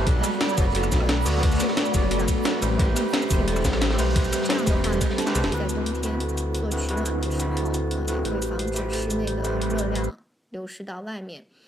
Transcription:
Already playing: B5
0.05 B1 A3 B3 D4 F#4 A4, kick, closed hi-hat, ride
0.09 D5
0.24 F#4, cross-stick, closed hi-hat, ride, cabasa
0.41 D5, snare, closed hi-hat, ride
0.49 cabasa
0.56 F#1 B3 F#4 A4, kick, closed hi-hat, ride, cabasa
0.60 D5
0.75 A4, closed hi-hat, ride
0.84 cross-stick, ride, cabasa
0.92 B1, kick, snare, closed hi-hat, ride, cabasa
1.00 cross-stick
1.09 F#4, snare, closed hi-hat, ride
1.25 D2 B3 F#4 A4 D5, closed hi-hat, open hi-hat, ride, cabasa
1.41 B3 F#4 A4, kick, closed hi-hat, ride
1.45 D5
1.52 ride, cabasa
1.60 F#4, cross-stick, snare, closed hi-hat, ride, cabasa
1.68 snare
1.77 D5, snare, closed hi-hat, ride
1.86 cabasa
1.92 F#1 B3 F#4 A4, kick, snare, closed hi-hat, ride, cabasa
1.96 D5
2.11 A4, closed hi-hat, ride
2.20 cabasa
2.28 kick, closed hi-hat, ride, cabasa
2.45 F#4, snare, closed hi-hat, ride
2.54 ride
2.61 A1 G3 A3 C4 G4 B4 C5, cross-stick, closed hi-hat, ride, cabasa
2.77 A1 A3 G4 B4, kick, closed hi-hat, ride
2.81 C5
2.96 G4, cross-stick, closed hi-hat, ride, cabasa
3.13 C5, snare, closed hi-hat, ride
3.22 cabasa
3.28 E1 A3 G4 B5, kick, closed hi-hat, ride, cabasa
3.33 C5
3.48 A4, closed hi-hat, ride
3.56 cross-stick, ride, cabasa
3.64 A1, kick, snare, closed hi-hat, ride, cabasa
3.73 cross-stick, snare, ride
3.81 G4, snare, closed hi-hat, ride
3.90 snare, ride
3.98 B1 A3 G4 B4 C5, closed hi-hat, open hi-hat, ride, cabasa
4.14 A3 G4 B4, kick, closed hi-hat, ride
4.18 C5
4.25 ride, cabasa
4.32 G4, cross-stick, snare, closed hi-hat, ride, cabasa
4.42 snare
4.49 C5, snare, closed hi-hat, ride
4.59 cabasa
4.65 E1 A3 G4 B5, kick, snare, closed hi-hat, ride, cabasa
4.69 C5
4.84 A4, closed hi-hat, ride
4.93 cabasa
5.01 G4, kick, closed hi-hat, ride, cabasa
5.10 snare
5.18 A5, snare, closed hi-hat, ride
5.26 A3 G4 B4 C5, snare, cabasa
5.35 C2, closed hi-hat, ride, cabasa
5.44 E1, snare
5.50 D2 D3 C4 E4 F#4, closed hi-hat
5.54 B4
5.69 F#4, closed hi-hat, cabasa
5.86 C5, closed hi-hat
5.95 cabasa
6.02 D3 C4 E4 F#4, closed hi-hat, cabasa
6.06 B5
6.20 A4, closed hi-hat
6.29 cabasa
6.38 closed hi-hat, cabasa
6.54 F#4, closed hi-hat
6.71 D3 C4 E4 F#4 B4, closed hi-hat, cabasa
6.87 D3 C4 E4 F#4, closed hi-hat
6.91 B4
6.97 cabasa
7.06 F#4, closed hi-hat, cabasa
7.23 C5, closed hi-hat
7.31 cabasa
7.38 D3 C4 E4 F#4, closed hi-hat, cabasa
7.42 B5
7.57 A4, closed hi-hat
7.66 cabasa
7.74 closed hi-hat, cabasa
7.91 F#4, closed hi-hat
8.07 D3 C4 E4 F#4 B4, closed hi-hat, cabasa
8.23 A1 G3 A3 C4 G4 B4 B5, closed hi-hat
8.27 C5
8.42 G4, closed hi-hat, cabasa
8.59 C5, closed hi-hat
8.68 cabasa
8.74 A3 G4 B5, closed hi-hat, cabasa
8.78 C5
8.93 A4, closed hi-hat
9.02 cabasa
9.10 closed hi-hat, cabasa
9.27 G4, closed hi-hat
9.43 A3 G4 B4 C5, closed hi-hat, cabasa
9.59 A3 G4 B4, closed hi-hat
9.63 C5
9.70 cabasa
9.78 G4, closed hi-hat, cabasa
9.95 C5, closed hi-hat
10.04 cabasa

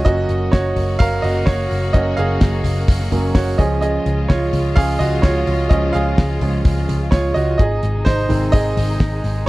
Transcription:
Already playing: C#3
0.05 F#1 F#3 A#3 C#4 F#4 D#5, kick, hi-hat pedal, open hi-hat
0.29 F#1, hi-hat pedal, open hi-hat
0.52 F#1 F#4 C#5, kick, snare, hi-hat pedal, open hi-hat
0.76 F#1, floor tom, hi-hat pedal, open hi-hat
0.99 F#1 A#4 F5, kick, hi-hat pedal, open hi-hat
1.22 F#1 F#4 D#5, hi-hat pedal, open hi-hat
1.46 F#1 F#4 C#5, kick, snare, hi-hat pedal, open hi-hat
1.70 F#1, hi-hat pedal, open hi-hat
1.93 F#1 F#3 A#3 C#4 F#4 D#5, kick, hi-hat pedal, open hi-hat
2.17 F#1 G#4 F5, hi-hat pedal, open hi-hat
2.41 F#1, kick, snare, hi-hat pedal, open hi-hat
2.64 F#1, floor tom, hi-hat pedal, open hi-hat
2.88 F#1, kick, hi-hat pedal, open hi-hat
3.00 snare
3.11 F#1 F#3 A#3 C#4, floor tom, hi-hat pedal, open hi-hat
3.35 F#1 F#4 C#5, kick, snare, hi-hat pedal, open hi-hat
3.58 C#2 F3 G#3 C#4 F4 G#4 D#5, kick, hi-hat pedal, open hi-hat
3.81 G#4 D#5, hi-hat pedal, open hi-hat
4.06 C#2, hi-hat pedal, open hi-hat
4.28 C#2 F4 C#5, kick, snare, hi-hat pedal, open hi-hat
4.53 C#2, floor tom, hi-hat pedal, open hi-hat
4.76 C#2 F3 G#3 C#4 G#4 F5, kick, hi-hat pedal, open hi-hat
4.99 C#2 F#4 D#5, floor tom, hi-hat pedal, open hi-hat
5.22 C#2 F4 C#5, kick, snare, hi-hat pedal, open hi-hat
5.47 C#2, hi-hat pedal, open hi-hat
5.69 C#2 F3 G#3 C#4 G#4 D#5, kick, hi-hat pedal, open hi-hat
5.93 C#2 G#4 F5, hi-hat pedal, open hi-hat
6.18 C#2, kick, snare, hi-hat pedal, open hi-hat
6.41 C#2 F3 G#3 C#4, floor tom, hi-hat pedal, open hi-hat
6.65 C#2, kick, hi-hat pedal, open hi-hat
6.77 snare
6.89 C#2, floor tom, hi-hat pedal, open hi-hat
7.11 C#2 F4 C#5, kick, snare, hi-hat pedal, open hi-hat
7.34 C#2 F#4 D#5, hi-hat pedal, open hi-hat
7.58 G#1 C3 G#3 D#4 G#4 D#5, kick, hi-hat pedal, open hi-hat
7.83 G#1, hi-hat pedal, open hi-hat
8.05 G#1 D#4 C5, kick, snare, hi-hat pedal, open hi-hat
8.29 G#1 D#3 G#3 C4, floor tom, hi-hat pedal, open hi-hat
8.52 G#1 G#4 D#5, kick, hi-hat pedal, open hi-hat
8.77 G#1, floor tom, hi-hat pedal, open hi-hat
9.00 G#1, kick, snare, hi-hat pedal, open hi-hat
9.24 G#1, hi-hat pedal, open hi-hat

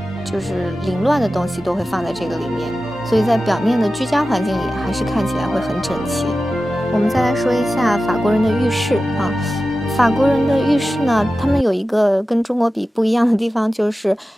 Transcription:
Already playing: G1 G2 D#4 F4 G4 A#4 F5
0.17 F4 G4 D#5
0.23 F2
0.28 D4
0.32 F4
0.37 F1 A#4 F5
0.41 F2 D4
0.62 F4 D5
0.85 D4 F5
0.90 F2 A#4
0.97 C4
1.01 F4
1.06 A4 F5
1.10 C4 A4
1.33 F4 C5
1.56 C4 A4 F5
1.78 A#1 A#2 C4 F4 A#5
2.03 F4
2.15 A4
2.25 F3 A#4
2.47 C4 A#4 F5 A#5
2.70 F3
2.82 D5
2.92 C4 C5
3.14 A#2 A#3 D#4 G4 G5 A#5
3.37 D#4 A#4
3.59 G3 A4
3.80 D#4 G4 D#5 A#5
4.05 G3 F5
4.27 G5
4.49 C2 C3 C4 D#4 G4 G5 C6
4.73 D#4
4.83 A#4
4.93 C4 C5
5.17 D#4 C5 D#5 C6
5.40 C4
5.51 F5
5.61 G3 D#5
5.83 F1 F2 A#3 D4 F4 A#4 D5 A#5
6.05 F3 D5
6.27 F4 C5 D5
6.49 F2 A3 F4 F5 A5
6.72 A3 A5
6.95 F4 G5
7.16 A#1 A#2 A#3 D4 F4 D5 F5 A#5
7.39 D4
7.61 F3
7.81 D4 F4 F5 A#5
8.05 F3
8.27 A#3
8.47 G1 G2 D4 A#4 G5 A#5
8.70 D4 A5
8.93 D3 A#5
9.16 D4
9.38 D3
9.61 A#3
9.81 G2 A#3 D#4 G4 A#5
10.05 D#4
10.17 A4
10.27 G3 A#4
10.49 D#4 A#4 G5 A#5
10.72 G3
10.84 A4
10.95 A#3 A#4
11.17 F1 F2 A3 C4 F4 C5 A5
11.26 F2
11.34 F2
11.42 F2 F4
11.50 F2

